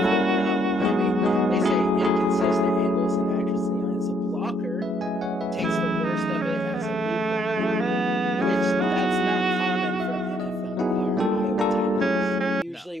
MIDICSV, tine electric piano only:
0, 0, Header, 1, 2, 480
1, 0, Start_track
1, 0, Tempo, 796813
1, 1460, Time_signature, 4, 2, 24, 8
1, 7602, End_track
2, 0, Start_track
2, 0, Title_t, "Tine electric piano"
2, 0, Program_c, 0, 4
2, 0, Control_c, 0, 64, 127
2, 9, Note_on_c, 0, 55, 86
2, 15, Note_on_c, 0, 58, 75
2, 23, Note_on_c, 0, 61, 78
2, 24, Note_on_c, 0, 64, 83
2, 31, Control_c, 0, 64, 0
2, 32, Note_on_c, 0, 69, 73
2, 66, Note_off_c, 0, 69, 0
2, 74, Note_on_c, 0, 70, 90
2, 131, Control_c, 0, 64, 127
2, 399, Note_off_c, 0, 55, 0
2, 402, Note_off_c, 0, 58, 0
2, 406, Note_off_c, 0, 61, 0
2, 406, Note_off_c, 0, 64, 0
2, 431, Note_off_c, 0, 70, 0
2, 484, Note_on_c, 0, 54, 88
2, 490, Note_on_c, 0, 56, 85
2, 497, Note_on_c, 0, 59, 84
2, 505, Note_on_c, 0, 63, 79
2, 509, Control_c, 0, 64, 0
2, 512, Note_on_c, 0, 68, 99
2, 618, Control_c, 0, 64, 127
2, 685, Note_off_c, 0, 54, 0
2, 687, Note_off_c, 0, 56, 0
2, 691, Note_off_c, 0, 59, 0
2, 695, Note_off_c, 0, 63, 0
2, 698, Note_off_c, 0, 68, 0
2, 735, Note_on_c, 0, 54, 76
2, 743, Note_on_c, 0, 56, 73
2, 747, Note_on_c, 0, 59, 69
2, 753, Note_on_c, 0, 63, 69
2, 758, Note_on_c, 0, 68, 91
2, 967, Note_off_c, 0, 54, 0
2, 974, Note_on_c, 0, 54, 90
2, 979, Note_on_c, 0, 57, 84
2, 982, Note_off_c, 0, 56, 0
2, 984, Note_off_c, 0, 59, 0
2, 987, Note_off_c, 0, 63, 0
2, 988, Note_on_c, 0, 61, 88
2, 989, Note_off_c, 0, 68, 0
2, 989, Control_c, 0, 64, 0
2, 991, Note_on_c, 0, 64, 81
2, 997, Note_on_c, 0, 68, 102
2, 1107, Control_c, 0, 64, 127
2, 1169, Note_off_c, 0, 54, 0
2, 1172, Note_off_c, 0, 57, 0
2, 1176, Note_off_c, 0, 61, 0
2, 1177, Note_off_c, 0, 64, 0
2, 1180, Note_off_c, 0, 68, 0
2, 1210, Note_on_c, 0, 54, 90
2, 1217, Note_on_c, 0, 57, 85
2, 1221, Note_on_c, 0, 61, 81
2, 1225, Note_on_c, 0, 64, 80
2, 1232, Note_on_c, 0, 68, 100
2, 1384, Note_off_c, 0, 54, 0
2, 1387, Note_off_c, 0, 57, 0
2, 1390, Note_off_c, 0, 61, 0
2, 1391, Note_off_c, 0, 64, 0
2, 1395, Note_off_c, 0, 68, 0
2, 1445, Note_on_c, 0, 54, 83
2, 1452, Note_on_c, 0, 57, 76
2, 1456, Note_on_c, 0, 61, 74
2, 1464, Note_on_c, 0, 64, 76
2, 1468, Control_c, 0, 64, 0
2, 1471, Note_on_c, 0, 68, 85
2, 1592, Control_c, 0, 64, 127
2, 2128, Note_off_c, 0, 54, 0
2, 2132, Note_off_c, 0, 57, 0
2, 2134, Note_off_c, 0, 61, 0
2, 2137, Note_off_c, 0, 64, 0
2, 2141, Note_off_c, 0, 68, 0
2, 2903, Note_on_c, 0, 76, 62
2, 2904, Note_on_c, 0, 71, 48
2, 3015, Note_off_c, 0, 76, 0
2, 3016, Note_off_c, 0, 71, 0
2, 3018, Note_on_c, 0, 80, 66
2, 3023, Note_on_c, 0, 75, 53
2, 3133, Note_off_c, 0, 80, 0
2, 3135, Note_off_c, 0, 75, 0
2, 3140, Note_on_c, 0, 78, 64
2, 3144, Note_on_c, 0, 73, 55
2, 3254, Note_off_c, 0, 78, 0
2, 3256, Note_off_c, 0, 73, 0
2, 3257, Note_on_c, 0, 76, 57
2, 3259, Note_on_c, 0, 71, 49
2, 3366, Note_on_c, 0, 54, 65
2, 3371, Note_on_c, 0, 57, 57
2, 3378, Note_on_c, 0, 61, 60
2, 3384, Note_on_c, 0, 52, 58
2, 3386, Control_c, 0, 64, 0
2, 3392, Note_on_c, 0, 67, 59
2, 3425, Note_off_c, 0, 67, 0
2, 3427, Note_on_c, 0, 68, 71
2, 3487, Note_off_c, 0, 76, 0
2, 3488, Note_off_c, 0, 71, 0
2, 3506, Control_c, 0, 64, 127
2, 4050, Note_off_c, 0, 54, 0
2, 4052, Note_off_c, 0, 57, 0
2, 4056, Note_off_c, 0, 61, 0
2, 4058, Note_off_c, 0, 52, 0
2, 4080, Note_off_c, 0, 68, 0
2, 4563, Note_on_c, 0, 54, 62
2, 4569, Note_on_c, 0, 57, 54
2, 4572, Note_on_c, 0, 61, 52
2, 4579, Note_on_c, 0, 64, 55
2, 4588, Note_on_c, 0, 68, 64
2, 4910, Note_off_c, 0, 54, 0
2, 4913, Note_off_c, 0, 57, 0
2, 4915, Note_off_c, 0, 61, 0
2, 4918, Note_off_c, 0, 64, 0
2, 4923, Note_off_c, 0, 68, 0
2, 5052, Note_on_c, 0, 54, 66
2, 5061, Note_on_c, 0, 57, 66
2, 5066, Note_on_c, 0, 61, 64
2, 5070, Note_on_c, 0, 64, 64
2, 5075, Note_on_c, 0, 68, 75
2, 5226, Note_off_c, 0, 54, 0
2, 5231, Note_off_c, 0, 57, 0
2, 5233, Note_off_c, 0, 61, 0
2, 5235, Note_off_c, 0, 64, 0
2, 5237, Note_off_c, 0, 68, 0
2, 5298, Note_on_c, 0, 54, 64
2, 5305, Note_on_c, 0, 59, 61
2, 5309, Control_c, 0, 64, 0
2, 5311, Note_on_c, 0, 63, 61
2, 5314, Note_on_c, 0, 64, 61
2, 5322, Note_on_c, 0, 68, 71
2, 5406, Control_c, 0, 64, 127
2, 5977, Note_off_c, 0, 54, 0
2, 5980, Note_off_c, 0, 59, 0
2, 5983, Note_off_c, 0, 63, 0
2, 5984, Note_off_c, 0, 64, 0
2, 5989, Note_off_c, 0, 68, 0
2, 6024, Note_on_c, 0, 76, 68
2, 6247, Note_off_c, 0, 76, 0
2, 6263, Note_on_c, 0, 75, 67
2, 6486, Note_off_c, 0, 75, 0
2, 6489, Note_on_c, 0, 54, 73
2, 6498, Note_on_c, 0, 59, 64
2, 6500, Note_on_c, 0, 63, 62
2, 6500, Note_on_c, 0, 78, 62
2, 6504, Note_on_c, 0, 64, 67
2, 6510, Note_on_c, 0, 68, 80
2, 6725, Note_off_c, 0, 78, 0
2, 6729, Note_on_c, 0, 55, 83
2, 6733, Note_on_c, 0, 58, 80
2, 6736, Note_off_c, 0, 54, 0
2, 6738, Note_on_c, 0, 79, 65
2, 6739, Note_on_c, 0, 62, 74
2, 6741, Note_off_c, 0, 59, 0
2, 6742, Note_off_c, 0, 63, 0
2, 6744, Note_off_c, 0, 64, 0
2, 6744, Note_on_c, 0, 65, 76
2, 6747, Note_off_c, 0, 68, 0
2, 6749, Note_on_c, 0, 69, 96
2, 6750, Control_c, 0, 64, 0
2, 6859, Control_c, 0, 64, 127
2, 6928, Note_off_c, 0, 55, 0
2, 6930, Note_off_c, 0, 58, 0
2, 6933, Note_off_c, 0, 62, 0
2, 6936, Note_off_c, 0, 65, 0
2, 6938, Note_off_c, 0, 69, 0
2, 6964, Note_off_c, 0, 79, 0
2, 6974, Note_on_c, 0, 55, 82
2, 6977, Note_on_c, 0, 58, 78
2, 6982, Note_on_c, 0, 82, 69
2, 6983, Note_on_c, 0, 62, 74
2, 6987, Note_on_c, 0, 65, 77
2, 6994, Note_on_c, 0, 69, 92
2, 7148, Note_off_c, 0, 55, 0
2, 7149, Note_off_c, 0, 58, 0
2, 7152, Note_off_c, 0, 62, 0
2, 7154, Note_off_c, 0, 65, 0
2, 7158, Note_off_c, 0, 69, 0
2, 7206, Note_off_c, 0, 82, 0
2, 7215, Note_on_c, 0, 54, 67
2, 7221, Note_on_c, 0, 56, 50
2, 7225, Note_on_c, 0, 61, 60
2, 7230, Note_on_c, 0, 64, 62
2, 7231, Control_c, 0, 64, 0
2, 7239, Note_on_c, 0, 68, 74
2, 7261, Note_off_c, 0, 56, 0
2, 7261, Note_on_c, 0, 57, 62
2, 7347, Control_c, 0, 64, 127
2, 7602, Note_off_c, 0, 54, 0
2, 7602, Note_off_c, 0, 57, 0
2, 7602, Note_off_c, 0, 61, 0
2, 7602, Note_off_c, 0, 64, 0
2, 7602, Note_off_c, 0, 68, 0
2, 7602, End_track
0, 0, End_of_file